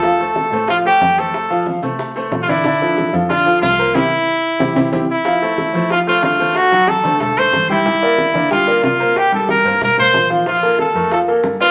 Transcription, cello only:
X:1
M:4/4
L:1/8
Q:1/4=184
K:F
V:1 name="Cello" clef=bass
D,,3 A,,3 F,,2- | F,,3 C,3 B,,2- | B,,3 F,,3 C,,2 | C, z3 C, C, C, z |
z3 F,3 D,2- | D,3 D,3 G,,2- | G,,3 D,3 C,2- | C,3 G,,2 A,, B,,2- |
B,,3 F,,3 G,,2 |]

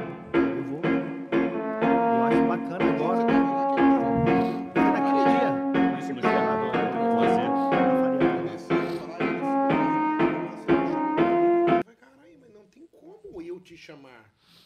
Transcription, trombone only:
X:1
M:4/4
L:1/8
Q:"Swing" 1/4=122
K:Bbm
V:1 name="Trombone"
z6 =A, B,- | B,2 z =A, B, D2 D | B,2 z E D3 z | z =A,2 z B,2 D C- |
C z4 z D E- | E2 z D E F2 F |]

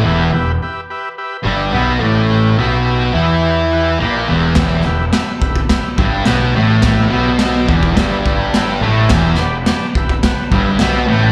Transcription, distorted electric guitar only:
X:1
M:4/4
L:1/8
Q:1/4=106
K:Em
V:1 name="Distorted electric guitar" clef=bass
[E,,E,] E,, z3 [G,,G,] [B,,B,] [A,,A,]- | [A,,A,] [B,,B,]2 [E,E]3 [^A,,^A,] [E,,E,] | [E,,E,] E,, z3 [G,,G,] [B,,B,] [A,,A,]- | [A,,A,] [B,,B,]2 [E,,E,] [G,,G,]3 [A,,A,] |
[E,,E,] E,, z3 [G,,G,] [B,,B,] [A,,A,] |]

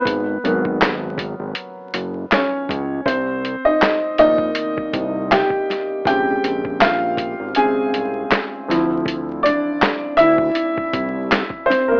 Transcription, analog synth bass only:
X:1
M:4/4
L:1/16
Q:"Swing 16ths" 1/4=80
K:Dphr
V:1 name="Analog synth bass" clef=bass
_A,,,2 A,,,4- A,,, A,,, z2 _G,,,2 z2 _D,,2 | C,,3 z3 B,,,2 z2 C,,3 z3 | B,,,2 B,,,4- B,,, _A,,, z2 C,,2 z2 D,,2- | D,,3 z3 D,,2 z2 C,,3 z3 |]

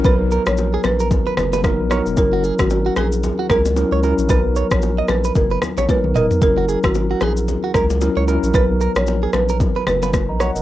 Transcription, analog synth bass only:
X:1
M:4/4
L:1/16
Q:"Swing 16ths" 1/4=113
K:B
V:1 name="Analog synth bass" clef=bass
B,,,3 A,,,3 A,,,3 z F,,,3 A,,,2 E,,, | F,,,3 G,,,3 A,,,3 z C,,3 C,,2 A,,, | B,,,3 A,,,3 A,,,2 F,,,2 z A,,, z B,,, E,,, z | F,,,3 G,,,3 A,,,3 z C,,3 C,,2 A,,, |
B,,,3 A,,,3 A,,,3 z F,,,3 A,,,2 E,,, |]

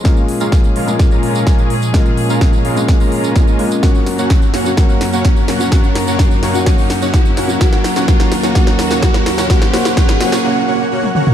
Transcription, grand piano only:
X:1
M:4/4
L:1/16
Q:1/4=127
K:Gblyd
V:1 name="Grand piano"
[A,B,DF]6- [A,B,DF] [A,B,DF]8- [A,B,DF] | [A,B,DF]6- [A,B,DF] [A,B,DF]4- [A,B,DF] [A,B,F] z [A,B,DF]2 | [G,B,DG]6- [G,B,DG] [G,B,DG] [G,B,DG]6- [G,B,DG] [G,B,DG] | [G,B,DG]6- [G,B,DG] [G,B,DG] [G,B,DG]6- [G,B,DG] [G,B,DG] |
[G,B,DG]4 [G,B,DG]4 [G,B,DG]4 [G,B,DG]4 | [G,B,DG]2 [G,B,DG]2 [G,B,DG]2 [G,B,DG]2 z8 |]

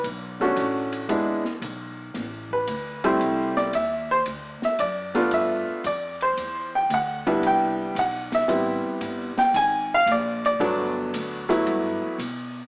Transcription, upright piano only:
X:1
M:4/4
L:1/8
Q:"Swing" 1/4=114
K:G
V:1 name="Upright piano"
z8 | z B2 c2 d e c | z e d2 e2 d c- | c g f2 g2 f e- |
e z2 g _a =f d d- | d z6 z |]
V:2 name="Upright piano"
z [A,^CDF]3 [^G,B,DE] z3 | z3 [G,A,CE]3 z2 | z3 [A,B,D=F]3 z2 | z3 [G,B,DE]3 z2 |
[G,B,CE]3 z4 z | [F,A,B,D]3 [F,A,B,E]3 z2 |]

